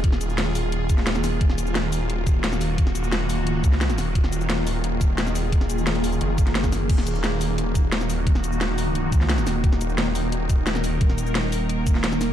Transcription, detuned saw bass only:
0.04 D#1
1.41 D#1
2.78 D#1
3.38 D1
3.64 C#2
3.98 D#1
4.15 D#1
5.52 D#1
5.87 D#1
6.21 F#1
6.89 D#1
8.27 D#1
9.12 C#2
9.47 D#1
9.64 D#1

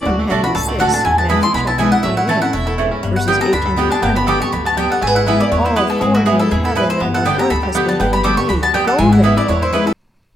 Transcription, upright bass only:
0.06 D2
0.31 B1
0.55 C#2
0.80 D2
1.05 E2
1.54 B1
2.04 A1
2.54 E1
3.03 G1
3.53 D2
4.02 G1
4.52 D2
5.02 G#1
5.52 E2
6.02 G#1
6.51 E2
7.01 G1
7.50 D2
8.00 G1
8.49 D2
8.99 G#1
9.49 E2

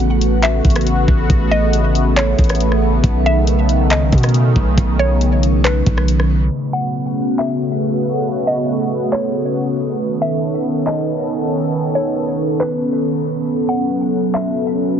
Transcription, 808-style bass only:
Already playing: A1
0.65 A1
1.08 A1
1.30 A1
2.39 A1
3.04 B1
3.91 C#2
4.02 B1
4.13 B2
4.56 B1
4.78 B1
5.87 B1

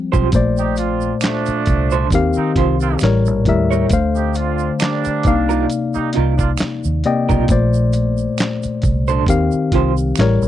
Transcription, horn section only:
0.57 C4 D#4 G4
0.78 C4 D4 F4
1.22 F3 A3 D4
2.36 A#3 C4 D#4
2.80 A#3 C4 F4
4.15 C4 D#4 G4
4.34 C4 D4 F4
4.80 G3 A#3 D4
5.93 G3 A#3 D#4
6.38 A#3 D4 F4

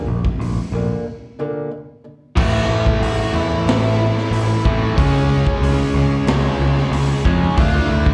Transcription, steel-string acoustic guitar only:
0.08 A#2 D3
0.41 A#2 D3
0.74 A#2 D3 A#3
1.07 A#2 D3
1.39 A#2 D3 A#3
1.71 A#2 D3
2.04 A#2 D3

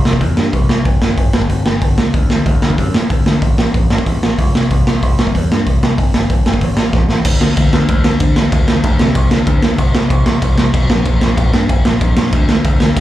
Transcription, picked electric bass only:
0.06 C2
0.21 E2
0.38 G2
0.54 C2
0.69 C2
0.86 G1
1.03 G1
1.18 G1
1.34 G1
1.50 G1
1.66 G1
1.82 G1
1.98 C#2
2.14 D2
2.31 D2
2.46 D2
2.63 D2
2.79 F#2
2.94 A2
3.11 D2
3.26 D2
3.42 A1
3.60 A1
3.75 A1
3.92 A1
4.07 A1
4.23 A1
4.39 C#2
4.56 C2
4.71 C2
4.88 C2
5.03 C2
5.19 C2
5.35 E2
5.52 G2
5.67 C2
5.83 C2
5.98 G1
6.15 G1
6.30 G1
6.46 G1
6.62 A1
6.78 A1
6.94 A1
7.10 A1
7.25 D2
7.42 D2
7.57 D2
7.74 D2
7.89 D2
8.06 D2
8.20 D3
8.37 D2
8.53 D2
8.69 D2
8.84 D2
9.01 C3
9.16 C2
9.32 D2
9.47 D2
9.64 D2
9.79 C2
9.94 C2
10.10 C2
10.27 C2
10.42 C2
10.59 C2
10.74 B1
10.90 A#1
11.06 A#1
11.23 A#1
11.38 A#1
11.54 G2
11.70 G1
11.86 A#1
12.01 A#1
12.18 A#1
12.33 D2
12.50 D2
12.65 D2
12.83 D2
12.97 D2

